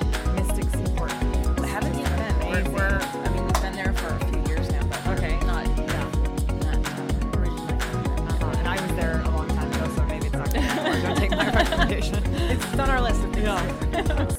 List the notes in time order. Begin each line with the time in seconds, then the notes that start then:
Already playing: D#3 G#3 B3 F#4
0.01 G#1 B3 D#4 F#4 G#4 B4 F#5, kick, closed hi-hat
0.13 D#5, muted clean electric guitar stroke, clap, closed hi-hat, tambourine
0.25 B1 D#6, closed hi-hat
0.37 B3 C#4 D#4 F#4 G#4 B4 B5, kick, closed hi-hat
0.49 G#1 D#4 G#5, closed hi-hat
0.62 kick, closed hi-hat, tambourine
0.73 G#2 B3 C#4 D#4 F#4 G#4 C#5 D#5, closed hi-hat
0.85 muted clean electric guitar stroke, kick, closed hi-hat, tambourine
0.97 G#1 B3 B5, closed hi-hat
1.09 G#5, muted clean electric guitar stroke, clap, closed hi-hat, tambourine
1.21 G#1 B3 D#4 F#4 G#4 B4, closed hi-hat
1.34 B1 C#4 D#5, closed hi-hat, tambourine
1.46 C2 D#6, closed hi-hat
1.57 C#2 C#3 G#3 B3 C#4 F4 G#4 B4 F5 C#6, closed hi-hat
1.70 B5, muted clean electric guitar stroke, closed hi-hat
1.81 C#2 B3 G#5, closed hi-hat, tambourine
1.93 B3 C#4 F4 G#4 B4 F5, closed hi-hat
2.06 D#2 C#5, clap, closed hi-hat, tambourine
2.18 C#4 C#6, closed hi-hat
2.29 C#2 B3 C#4 F4 G#4 B4 D#5 B5, muted clean electric guitar stroke, kick, closed hi-hat, tambourine
2.41 D#4 G#5, closed hi-hat
2.53 C#3 F5, kick, closed hi-hat, tambourine
2.65 C#3 B3 C#4 F4 G#4 C#5, closed hi-hat
2.77 F#5, muted clean electric guitar stroke, kick, closed hi-hat, tambourine
2.90 C#2 B3 B5, closed hi-hat
3.01 G#5, muted clean electric guitar stroke, clap, closed hi-hat, tambourine
3.13 B3 C#4 F4 G#4 B4, closed hi-hat
3.25 F#1 F#3 A#3 C#4 F4 F#4 A#4 C#5 A#5, closed hi-hat, tambourine
3.37 C#4 C#6, closed hi-hat
3.49 F#4 C#6, kick, closed hi-hat
3.61 A#5, closed hi-hat
3.73 F#5, muted clean electric guitar stroke, closed hi-hat, tambourine
3.85 F#1 A#3 C#4 F4 F#4 A#4 F5, kick, closed hi-hat
3.97 C#5, muted clean electric guitar stroke, clap, closed hi-hat, tambourine
4.09 F#1 C#6, closed hi-hat
4.21 A#3 C#4 F4 F#4 A#4 A#5, kick, closed hi-hat
4.33 F#1 D#4 F#5, closed hi-hat
4.46 F#2, kick, closed hi-hat, tambourine
4.57 F#2 A#3 C#4 F4 F#4 A#4 C#5, closed hi-hat
4.69 muted clean electric guitar stroke, kick, closed hi-hat, tambourine
4.81 F2 A#3 A#5, closed hi-hat
4.93 F#5, muted clean electric guitar stroke, clap, closed hi-hat, tambourine
5.05 F#1 A#3 C#4 F4 F#4 A#4, closed hi-hat
5.17 E1 C#4 C#5, closed hi-hat, tambourine
5.29 F1 C#6, closed hi-hat
5.41 F#1 A#3 C#4 D#4 F#4 A#4 C#6, closed hi-hat, tambourine
5.53 A#5, muted clean electric guitar stroke, closed hi-hat
5.65 F#1 A#3 F#5, closed hi-hat, tambourine
5.77 A#3 C#4 D#4 F#4 A#4 D#5, closed hi-hat
5.89 F#1 C#5, clap, closed hi-hat, tambourine
6.01 C#4 C#6, closed hi-hat
6.13 A#1 A#3 C#4 D#4 F#4 A#4 A#5, muted clean electric guitar stroke, kick, closed hi-hat, tambourine
6.25 D#4 F#5, closed hi-hat
6.38 F#2, kick, closed hi-hat, tambourine
6.49 F#2 A#3 C#4 D#4 F#4 A#4 C#5, closed hi-hat
6.61 muted clean electric guitar stroke, kick, closed hi-hat, tambourine
6.73 F#1 A#3 A#5, closed hi-hat
6.85 F#5, muted clean electric guitar stroke, clap, closed hi-hat, tambourine
6.97 A#3 C#4 D#4 F#4 A#4, closed hi-hat
7.09 G1 G#3 C#5, kick, closed hi-hat, tambourine
7.21 A#3 C#6, closed hi-hat
7.33 G#1 D#3 G#3 B3 D#4 F#4 G#4 B4 D#6, kick, closed hi-hat
7.45 B5, closed hi-hat
7.57 G#5, muted clean electric guitar stroke, closed hi-hat, tambourine
7.69 G#1 B3 D#4 F#4 G#4 B4 F#5, kick, closed hi-hat
7.81 D#5, muted clean electric guitar stroke, clap, closed hi-hat, tambourine
7.93 B1 D#6, closed hi-hat
8.05 B3 C#4 D#4 F#4 G#4 B4 B5, kick, closed hi-hat, tambourine
8.17 G#1 D#4 G#5, closed hi-hat
8.29 G#2, kick, closed hi-hat, tambourine
8.41 G#2 B3 C#4 D#4 F#4 G#4 B4 D#5, closed hi-hat
8.53 muted clean electric guitar stroke, kick, closed hi-hat, tambourine
8.65 G#1 B3 B5, closed hi-hat
8.77 G#5, muted clean electric guitar stroke, clap, closed hi-hat, tambourine
8.89 G#1 B3 D#4 F#4 G#4 B4, closed hi-hat
9.01 B1 C#4 D#5, closed hi-hat, tambourine
9.13 C2 D#6, closed hi-hat
9.25 C#2 C#3 B3 C#4 F4 G#4 B4 C#6, closed hi-hat, tambourine
9.37 B5, muted clean electric guitar stroke, closed hi-hat
9.49 C#2 B3 G#5, closed hi-hat, tambourine
9.61 B3 C#4 F4 G#4 B4 F5, closed hi-hat
9.73 D#2 C#5, clap, closed hi-hat, tambourine
9.85 C#4 C#6, closed hi-hat
9.97 C#2 B3 C#4 F4 G#4 B4 B5, muted clean electric guitar stroke, kick, closed hi-hat
10.09 D#4 G#5, closed hi-hat
10.21 C#3, kick, closed hi-hat, tambourine
10.33 C#3 B3 C#4 F4 G#4 B4 C#5, closed hi-hat
10.45 G#5, muted clean electric guitar stroke, kick, closed hi-hat, tambourine
10.57 C#2 B3 B5, closed hi-hat
10.69 F#5 G#5, muted clean electric guitar stroke, clap, closed hi-hat, tambourine
10.81 B3 C#4 F4 G#4 C#5, closed hi-hat
10.93 F#1 F#3 A#3 C#4 F4 F#4 A#4 C#5, closed hi-hat, tambourine
11.05 C#4 C#6, closed hi-hat
11.17 F#4 C#6, kick, closed hi-hat
11.29 A#5, closed hi-hat
11.41 F#5, muted clean electric guitar stroke, closed hi-hat, tambourine
11.53 F#1 A#3 C#4 F4 F#4 A#4 F5, kick, closed hi-hat
11.65 C#5, muted clean electric guitar stroke, clap, closed hi-hat, tambourine
11.77 F#1 C#6, closed hi-hat
11.89 A#3 C#4 F4 F#4 A#4 A#5, kick, closed hi-hat
12.01 G#1 D#4 F#5, closed hi-hat
12.14 kick, closed hi-hat, tambourine
12.25 F#2 A#3 C#4 F4 F#4 C#5, closed hi-hat
12.37 muted clean electric guitar stroke, kick, closed hi-hat, tambourine
12.49 F2 A#3 A#5, closed hi-hat
12.61 F#5, muted clean electric guitar stroke, clap, closed hi-hat, tambourine
12.73 F#1 A#3 C#4 F4 F#4 G#4, closed hi-hat
12.85 E1 C#4 C#5, closed hi-hat, tambourine
12.97 F1 C#6, closed hi-hat
13.09 F#1 C#3 A#3 C#4 D#4 F#4 A#4 C#6, closed hi-hat
13.21 A#5, muted clean electric guitar stroke, closed hi-hat
13.33 F#1 A#3 F#5, closed hi-hat, tambourine
13.45 A#3 C#4 D#4 F#4 A#4 D#5, closed hi-hat
13.57 F#1 C#5, clap, closed hi-hat, tambourine
13.69 C#4 C#6, closed hi-hat
13.81 G#1 A#3 C#4 D#4 F#4 A#4 A#5, muted clean electric guitar stroke, kick, closed hi-hat
13.93 D#4 F#5, closed hi-hat
14.05 F#1 F#3 A#3 C#4 F4 F#4 A#4 F5, kick, closed hi-hat, tambourine
14.17 F#2 A#3 C#4 F4 F#4 A#4 C#5, closed hi-hat
14.29 muted clean electric guitar stroke, kick, closed hi-hat, tambourine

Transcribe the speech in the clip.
Mystic Seaport. I haven't yet been. We're, we're, I mean, we've been there for a few years now, but we're Okay. not Yeah. not uh, originally from Connecticut. Uh-huh. And I was there a long time ago, so maybe it's not good anymore. Don't take my recommendation. It's on our list of things to do.